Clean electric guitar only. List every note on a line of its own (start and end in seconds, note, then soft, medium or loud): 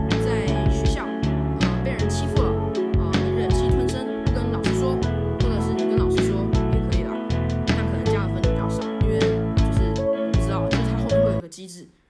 0.00 0.11 C#4 medium
0.09 0.46 D3 medium
0.09 0.47 F#3 medium
0.09 0.48 A3 medium
0.09 0.49 C#4 medium
0.47 0.66 D3 medium
0.47 0.67 F#3 medium
0.47 0.67 A3 medium
0.47 0.65 C#4 medium
0.66 1.06 F#3 soft
0.66 1.05 A3 soft
0.66 1.02 C#4 medium
1.04 1.24 A3 soft
1.04 1.23 C#4 medium
1.08 1.23 F#3 soft
1.22 1.59 D3 medium
1.22 1.60 F#3 medium
1.22 1.61 A3 medium
1.26 1.62 C#4 medium
1.60 1.97 D3 medium
1.60 1.98 F#3 medium
1.60 1.99 A3 medium
1.60 2.00 C#4 medium
1.98 2.36 D3 medium
1.98 2.37 F#3 medium
1.98 2.37 A3 medium
1.98 2.37 C#4 medium
2.36 2.72 F#2 medium
2.36 2.74 E3 medium
2.36 2.75 A3 medium
2.36 2.76 C#4 medium
2.73 3.10 F#2 medium
2.73 3.11 E3 medium
2.73 3.12 A3 medium
2.73 3.13 C#4 medium
3.11 3.48 F#2 medium
3.11 3.49 E3 medium
3.11 3.51 A3 medium
3.11 3.51 C#4 medium
3.49 3.69 F#2 medium
3.49 3.70 E3 medium
3.49 3.70 A3 medium
3.53 3.68 C#4 medium
3.69 4.09 E3 soft
3.69 4.07 A3 soft
3.69 4.05 C#4 medium
4.06 4.26 A3 soft
4.06 4.26 C#4 medium
4.10 4.24 E3 soft
4.24 4.62 F#2 medium
4.24 4.63 E3 medium
4.24 4.64 A3 medium
4.24 4.65 C#4 medium
4.64 5.02 F#2 medium
4.64 5.00 E3 medium
4.64 5.01 A3 medium
4.64 5.04 C#4 medium
5.01 5.37 E3 medium
5.01 5.39 A3 medium
5.01 5.39 B3 medium
5.01 5.40 E4 medium
5.39 5.75 E3 medium
5.39 5.76 A3 medium
5.39 5.78 B3 medium
5.39 5.79 E4 medium
5.76 6.14 E3 medium
5.76 6.14 A3 medium
5.76 6.15 B3 medium
5.76 6.16 E4 medium
6.15 6.51 E3 medium
6.15 6.53 A3 medium
6.15 6.54 B3 medium
6.15 6.55 E4 medium
6.52 6.72 E3 medium
6.52 6.73 A3 medium
6.52 6.73 B3 medium
6.56 6.71 E4 medium
6.72 7.12 B3 soft
6.72 7.10 E4 medium
6.77 7.13 A3 soft
7.11 7.30 A3 soft
7.11 7.31 B3 medium
7.11 7.30 E4 medium
7.29 7.66 E3 medium
7.29 7.67 A3 medium
7.29 7.68 B3 medium
7.29 7.69 E4 medium
7.67 8.03 E3 medium
7.67 8.05 A3 medium
7.67 8.06 B3 medium
7.67 8.07 E4 medium
8.05 8.44 E3 medium
8.05 8.43 A3 medium
8.05 8.45 B3 medium
8.05 8.45 E4 medium
8.43 8.80 A2 medium
8.43 8.81 A3 medium
8.43 8.82 C#4 medium
8.43 8.83 E4 medium
8.81 9.18 A2 medium
8.81 9.19 A3 medium
8.81 9.19 C#4 medium
8.81 9.20 E4 medium
9.19 9.55 A2 medium
9.19 9.57 A3 medium
9.19 9.58 C#4 medium
9.19 9.59 E4 medium
9.56 9.76 A2 medium
9.56 9.77 A3 medium
9.56 9.76 C#4 medium
9.60 9.73 E4 medium
9.75 10.14 C#4 soft
9.75 10.12 E4 soft
9.79 10.16 A3 soft
10.13 10.32 A3 soft
10.13 10.33 C#4 soft
10.13 10.33 E4 soft
10.32 10.70 A2 medium
10.32 10.71 A3 medium
10.32 10.72 C#4 medium
10.32 10.73 E4 medium
10.71 11.08 A2 medium
10.71 11.10 A3 medium
10.71 11.10 C#4 medium
10.71 11.11 E4 medium
11.09 11.40 A2 medium
11.09 11.40 A3 medium
11.09 11.40 C#4 medium
11.13 11.40 E4 medium